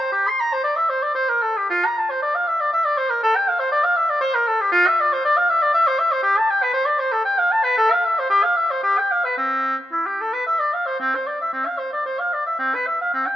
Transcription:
oboe
0.00 C5
0.12 G4
0.28 C6
0.40 A#5
0.53 C5
0.64 D5
0.76 E5
0.89 C5
1.03 D5
1.15 C5
1.29 A#4
1.42 A4
1.57 G4
1.70 F4
1.86 A#5
1.98 A5
2.10 C5
2.22 D5
2.35 F5
2.48 E5
2.60 D5
2.73 E5
2.85 D5
2.97 C5
3.10 A#4
3.23 A4
3.36 G5
3.48 F5
3.60 C5
3.71 D5
3.84 F5
3.97 E5
4.09 D5
4.21 C5
4.34 A#4
4.48 A4
4.61 G4
4.72 F4
4.87 E5
5.01 D5
5.13 C5
5.25 D5
5.37 F5
5.50 E5
5.62 D5
5.74 E5
5.87 C5
5.99 E5
6.12 C5
6.23 G4
6.38 A5
6.50 G5
6.62 B4
6.74 C5
6.86 D5
6.99 C5
7.12 A4
7.25 G5
7.38 F5
7.52 A5
7.64 B4
7.77 A4
7.92 F5
8.05 E5
8.19 C5
8.30 G4
8.43 F5
8.57 E5
8.71 C5
8.83 G4
8.98 G5
9.11 F5
9.25 B4
9.38 C4
9.92 E4
10.06 G4
10.21 A4
10.33 B4
10.47 E5
10.59 D5
10.74 F5
10.86 C5
11.00 C4
11.15 C5
11.27 D5
11.41 E5
11.53 C4
11.66 F5
11.78 C5
11.93 D5
12.06 C5
12.19 F5
12.33 D5
12.46 E5
12.59 C4
12.75 B4
12.87 E5
13.01 F5
13.14 C4
13.27 G5

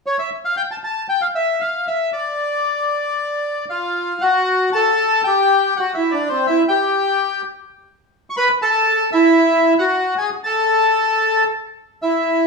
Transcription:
bandoneon
0.06 C#5
0.19 E5
0.45 F5
0.57 G5
0.71 A5
0.84 A5
1.09 G5
1.21 F5
1.35 E5
1.61 F5
1.87 E5
2.13 D5
3.70 F4 F5
4.21 F#4 F#5
4.73 A4 A5
5.24 G4 G5
5.76 F#4 F#5
5.94 E4 E5
6.11 D4 D5
6.29 C4 C5
6.47 E4 E5
6.68 G4 G5
8.30 C#6
8.37 B4 B5
8.62 A4 A5
9.12 E4 E5
9.79 F#4 F#5
10.18 G#4 G#5
10.44 A4 A5
12.02 E4 E5

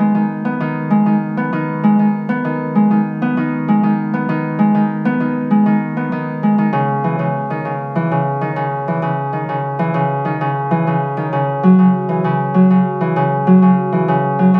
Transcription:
harp
Already playing: D#3 B3
0.00 G#3
0.15 D#3
0.45 B3
0.60 D#3
0.90 G#3
1.06 D#3
1.37 B3
1.53 D#3
1.84 G#3
1.99 D#3
2.29 B3
2.45 D#3
2.75 G#3
2.91 D#3
3.22 B3
3.37 D#3
3.68 G#3
3.83 D#3
4.14 B3
4.29 D#3
4.59 G#3
4.75 D#3
5.05 B3
5.20 D#3
5.51 G#3
5.66 D#3
5.97 B3
6.12 D#3
6.43 G#3
6.58 D#3
6.73 C#3
7.04 E3
7.19 C#3
7.50 D#3
7.65 C#3
7.95 E3
8.11 C#3
8.41 D#3
8.56 C#3
8.88 E3
9.02 C#3
9.33 D#3
9.49 C#3
9.79 E3
9.94 C#3
10.25 D#3
10.41 C#3
10.71 E3
10.87 C#3
11.17 D#3
11.33 C#3
11.63 F#3
11.79 C#3
12.09 E3
12.24 C#3
12.54 F#3
12.70 C#3
13.01 E3
13.16 C#3
13.47 F#3
13.62 C#3
13.93 E3
14.08 C#3
14.39 F#3
14.54 C#3

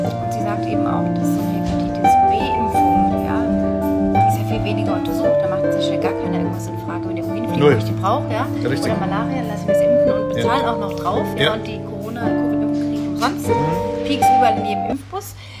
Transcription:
nylon-string guitar
0.05 A#2 F5
0.22 F4
0.40 E4
0.56 F4
0.72 D4
0.89 F3
1.05 F4
1.22 D4
1.39 F3
1.55 F4
1.71 D4
1.89 F3
2.04 E2 G5
2.23 G4
2.40 F4 A5
2.58 G4
2.74 D4 G5
2.93 G3
3.11 G4 E5
3.29 D4
3.47 G3
3.64 G4
3.81 D4
3.98 G3
4.15 A2 G5
4.33 E4
4.51 D4 F5
4.69 E4
4.87 C#4 E5
5.07 E3
5.24 D3 D5
5.45 F4
5.64 E4 C5
5.84 F4
6.04 D4 A#4
6.25 F3
6.44 A2 A4
6.67 F4
6.88 E4
7.08 F4
7.29 D4
7.49 F3
7.70 A2
7.90 E4
8.10 D4
8.31 E4
8.53 C#4
8.73 E3
8.87 D3 F3
8.91 D4 F4
9.68 D5
10.07 C5
10.44 A#4
11.11 C#3 G3
11.15 E4 A4
12.21 D3 A3
12.25 D4 F4
13.44 G2 A#3
13.48 D4 A#4
14.22 G5
14.57 F5

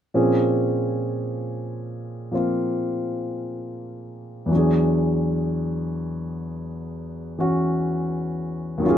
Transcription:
grand piano
0.14 A#2 F3 C4 C#4 G#4
2.32 F3 A#3 C4 F4
4.46 E2 E3
4.51 F#3 D4
4.57 G#4
7.38 E3 C#4 F#4
8.78 D#2 D#3 F#3
8.84 C#4 F4
8.89 G#4

